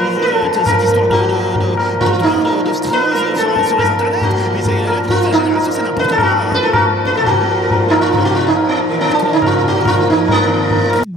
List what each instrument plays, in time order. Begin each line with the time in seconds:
Already playing: harmonium A#2 F3, sitar B4
0.00 sitar A#4
0.19 sitar A4, tabla te
0.31 tabla te
0.42 tabla ke
0.54 tabla te
0.66 sitar A#4, tabla na, tabla ge
0.88 sitar A#4, tabla ge
1.10 sitar F#4, tabla tin, tabla ge
1.35 sitar A#4
1.55 tabla tin, tabla ge
1.77 sitar A#4, tabla na
2.00 sitar F4, tabla tin, tabla ge
2.22 sitar D#4, tabla na
2.34 tabla ke
2.45 sitar D4 A#4, tabla tin
2.67 sitar A#4
2.89 tabla tin
2.93 sitar B4
3.12 sitar A#4, tabla na
3.34 sitar A4, tabla te
3.45 tabla te
3.56 sitar A#4, tabla ke
3.67 tabla te
3.79 sitar A#4, tabla na, tabla ge
4.00 sitar A#4, tabla te
4.21 sitar F#4, tabla tin, tabla ge
4.45 sitar A#4
4.65 sitar A#4, tabla tin, tabla ge
4.87 sitar A#4, tabla na
5.09 sitar F4, tabla tin, tabla ge
5.31 sitar D#4, tabla na
5.53 sitar A#4, tabla tin
5.75 sitar A#4, tabla na
5.97 sitar B4, tabla ke
6.08 sitar A4, tabla te
6.18 tabla na, tabla ge
6.23 sitar F#4
6.41 sitar A#4
6.52 sitar B4, tabla ke
6.63 sitar A4, tabla te
6.73 sitar F#4, tabla na, tabla ge
7.05 sitar B4, tabla ke
7.16 sitar A4, tabla te
7.26 harmonium A#2 F3, sitar F#4 A#4, tabla tin, tabla ge
7.41 sitar A#4
7.51 sitar A#4
7.63 sitar A#4
7.70 sitar A#4, tabla tin, tabla ge
7.88 sitar D#4 F4, tabla na
8.01 sitar F4
8.13 tabla tin, tabla ge
8.25 sitar F#4
8.35 sitar F4
8.47 sitar D#4
8.57 tabla tin
8.69 sitar B3
8.80 sitar A#4
8.90 sitar A#4
9.00 sitar B3, tabla tin
9.12 sitar D4
9.23 sitar A#4
9.33 sitar D#4
9.42 tabla na, tabla ge
9.46 sitar F4
9.55 sitar A#4
9.64 tabla ge
9.68 sitar F#4
9.77 sitar A#4
9.85 sitar F4, tabla na, tabla ge
10.08 sitar D#4, tabla te
10.20 sitar A#4
10.28 sitar A#3, tabla tin, tabla ge
10.41 sitar A#4
10.46 sitar B3
10.62 sitar A#4
10.70 sitar A#4, tabla tin, tabla ge
10.85 sitar A#4
10.91 tabla na
10.95 sitar A#4